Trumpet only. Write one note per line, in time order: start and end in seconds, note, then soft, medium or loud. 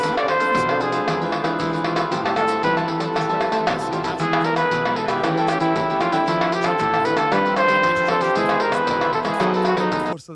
0.00 0.14 B4 medium
0.18 0.28 D5 medium
0.29 0.83 C5 loud
0.81 1.33 G#4 medium
1.60 1.71 E4 medium
1.85 2.21 F4 medium
2.25 2.36 G4 medium
2.37 2.61 A4 loud
2.64 2.76 B4 medium
2.88 3.63 A4 medium
3.93 4.04 F4 medium
4.05 4.11 E4 medium
4.20 4.46 G#4 medium
4.45 4.56 A#4 medium
4.57 4.98 B4 medium
4.97 5.08 A4 medium
5.08 5.39 G4 medium
5.38 5.51 A4 medium
5.49 5.60 G4 medium
5.60 6.02 E4 medium
6.01 6.15 F4 medium
6.13 6.55 E4 medium
6.53 6.67 G4 medium
6.66 7.06 A4 loud
7.05 7.19 B4 medium
7.18 7.34 A4 loud
7.33 7.57 B4 loud
7.57 8.06 C5 loud
8.10 8.24 A4 loud
8.22 8.39 G4 medium
8.37 8.62 G#4 loud
8.61 8.75 A#4 medium
8.74 9.13 B4 loud
9.14 9.20 A4 medium
9.26 9.51 G#4 medium
9.55 9.65 A4 medium
9.66 9.78 F#4 medium
9.78 10.13 D#4 medium